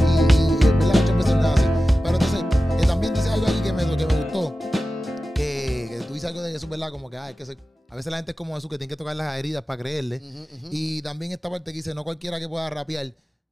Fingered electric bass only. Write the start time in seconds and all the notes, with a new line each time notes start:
0.00 E1
0.62 G1
0.93 A1
1.24 G1
1.57 F1
2.07 E1
2.53 F1
3.15 G1
3.47 A1
3.79 D2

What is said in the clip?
Y, y- y en verdad muchas veces no es así. Pero entonces, eh, también dice algo aquí que me, que me gustó, que, que tú dices algo de eso, ¿verdad? Como que, ah, es que se- a veces la gente es como eso, que tiene que tocar las heridas para creerle. Y también esta parte que dice, no cualquiera que pueda rapear,